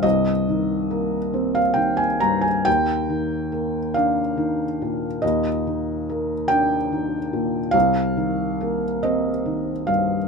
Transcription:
<<
  \new Staff \with { instrumentName = "Felt piano" } { \time 6/8 \key ees \major \tempo 4. = 47 ees''4.~ ees''16 f''16 g''16 aes''16 bes''16 aes''16 | g''4. f''4. | ees''4. g''4. | f''4. ees''4 f''8 | }
  \new Staff \with { instrumentName = "Felt piano" } { \clef bass \time 6/8 \key ees \major <c, g,>8 ees8 bes8 c'8 ees8 g,8 | ees,8 ees8 bes8 d'8 ees8 bes,8 | ees,8 ees8 bes8 d'8 ees8 bes,8 | c,8 ees8 bes8 c'8 ees8 g,8 | }
>>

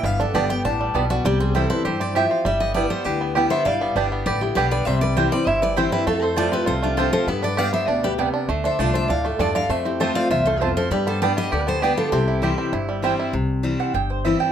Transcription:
<<
  \new Staff \with { instrumentName = "Steel-string acoustic guitar" } { \time 4/4 \key c \major \tempo 4 = 199 f''8 a'8 d''8 g''8 a''4. fis'8 | g'8 aes'8 a'8 b'8 c''8 d''8 e''8 f''8 | e''8 ees''8 d''8 c''8 b'4. e''8 | f''4 r4 d''8 g'8 b'8 d''8 |
e''8 d''8 c''8 d''8 e''8 d''8 c''8 b'8 | a'8 c''8 d''8 b'8 c''8 f'8 a'8 c''8 | b'8 d''8 f''8 e''8 d''8 b'8 r4 | r8 e''8 d''8 e''8 f''8 a'8 d''8 f''8 |
e''8 g'8 c''8 f''8 e''8 c''8 a'8 c''8 | b'8 c''8 d''8 ees''8 d''8 c''8 b'8 a'8 | g'2 r2 | r1 | }
  \new Staff \with { instrumentName = "Mandolin" } { \time 4/4 \key c \major r4 <b g' d'' a''>8 r4. <b g' d'' a''>8 r8 | r4 <c' e' c'' g''>8 r4. <c' e' c'' g''>8 r8 | r4 <b e' b' g''>8 r4. <b e' b' g''>8 r8 | r4 <b g' d'' g''>8 r4. <b g' d'' g''>8 r8 |
r4 <c' e' c'' g''>8 r4. <c' e' c'' g''>8 r8 | r4 <c' f' c'' a''>8 r4. <c' f' c'' a''>8 r8 | r4 <b g' d'' g''>8 r4. <b g' d'' g''>8 r8 | r4 <a f' d'' a''>8 r4. <a f' d'' a''>8 r8 |
r4 <c' f' c'' a''>8 r4. <c' f' c'' a''>8 r8 | r4 <b g' d'' g''>8 r4. <b g' d'' g''>8 r8 | r4 <c' e' c'' g''>8 r4. <c' e' c'' g''>8 r8 | r4. fis''8 g''8 c''8 e''8 g''8 | }
  \new Staff \with { instrumentName = "Resonator guitar played with a steel bar" } { \time 4/4 \key c \major r1 | r1 | r2 g'4. c''8 | d''4 r4 b'8 e'8 g'8 b'8 |
c''8 b'8 g'8 b'8 c''8 b'8 g'8 g'8 | f'8 a'8 a'8 g'8 a'8 d'8 f'8 a'8 | g'8 b'8 d''8 c''8 b'8 g'8 r4 | r8 c''8 a'8 c''8 d''8 f'8 a'8 d''8 |
c''8 e'8 a'8 d''8 c''8 a'8 f'8 a'8 | g'8 a'8 b'8 b'8 b'8 a'8 g'8 f'8 | e'2 r2 | r1 | }
  \new Staff \with { instrumentName = "Five-string banjo" } { \time 4/4 \key c \major b8 d'8 g'8 b8 d'8 g8 b8 d'8 | g8 c'8 e'8 c'8 g'8 c'8 g'8 c'8 | g8 b8 d'8 b8 g'8 b8 g'8 b8 | g8 b8 d'8 b8 g'8 b8 g'8 b8 |
g4 g8 c'8 e'8 e8 c'8 e'8 | a8 c'8 a8 c'8 f'8 a8 f'8 f8 | b8 d'8 g'8 b8 d'8 g8 b8 d'8 | a8 d'8 a8 d'8 d'8 a8 d'8 d8 |
a8 c'8 a8 c'8 f'8 a8 f'8 f8 | g8 b8 d'8 b8 g'8 b8 g'8 b8 | c'8 e'8 g'8 c'8 e'8 g8 c'8 e'8 | r1 | }
  \new Staff \with { instrumentName = "Steel-string acoustic guitar" } { \clef bass \time 4/4 \key c \major << { r4 <d g b g'>8 <b g'>8 r2 | r4 <e g c' e'>8 <c' e'>8 r2 | r4 <g b e'>4 r4 <g b e'>4 | r4 <g b d' g'>4 r4 <g b d' g'>4 |
r4 <e g c' e'>8 <c' e'>8 r4 <e g c' e'>4 | r4 <f a c' f'>4 r4 <f a c' f'>4 | r4 <g b d' g'>4 r2 | r4 <d a d' f'>4 r2 |
r4 <f a c' f'>4 r2 | r4 <g b d' g'>4 r4 <g b d' g'>4 | r4 <e g c' e'>4 r4 <e g c' e'>4 | r4 <e g c' e'>4 r4 <e g c' e'>4 | } \\ { g,2 a,4 b,4 | c2 e4 f4 | g2 d2 | g,2 d2 |
c2 g,2 | f,2 c2 | g,2 b,4 c4 | d2 a,4 g,4 |
f,2 e,4 f,4 | g,2 d2 | c2 g,2 | c2 g,2 | } >> }
  \new Staff \with { instrumentName = "Upright bass" } { \clef bass \time 4/4 \key c \major g,,4 g,,4 a,,4 b,,4 | c,2 g,2 | g,,2 d,2 | g,,4 g,,4 a,,4 b,,4 |
c,2 g,,2 | f,2 c,2 | g,2 d,2 | d,4 c,4 d,4 e,4 |
f,2 c,2 | g,2 d,2 | c,2 g,,2 | c,2 g,,2 | }
>>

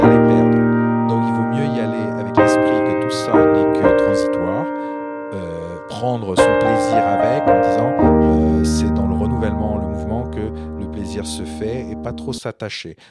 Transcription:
\new Staff \with { instrumentName = "Grand piano" } { \time 4/4 \key ees \major \tempo 4 = 58 << { bes,4. r2 r8 | r2 r8 aes''16 g''16 f''16 ees''16 f''8 | ees,1 | } \\ { <ees' g' bes'>2 r8 <ees' g' c''>4 <ees' g' bes'>8 | <d' bes' c''>2 r8 <d' bes' c''>4 <d' bes' c''>8 | <ees' g' bes'>1 | } >> }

